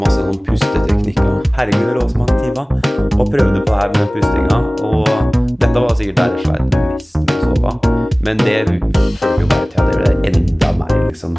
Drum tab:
CC |----------------|----------------|----------------|----------------|
HH |x-x-x-xxx-xxx-x-|x-x-x-xxx-xxx-x-|x-x-x-xxx-xxx-x-|x-x-x-xxx-xxx-x-|
SD |----o-------o---|----o-------o---|----o-------o---|----o-------o---|
BD |o-----o-o-o-----|o-----o-o-o---o-|o-----o-o-o-----|o-----o-o-o-----|

CC |x---------------|
HH |x-x-x-xxx-xxx-x-|
SD |----o-------o---|
BD |o-----o-o-o-----|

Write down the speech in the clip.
masse sånn pusteteknikker. Herregud, det lå så mange timer. Og prøvde på det her med den pustinga. Og dette var sikkert der jeg sleit mest med å sove. Men det førte jo bare til at jeg ble enda mer liksom,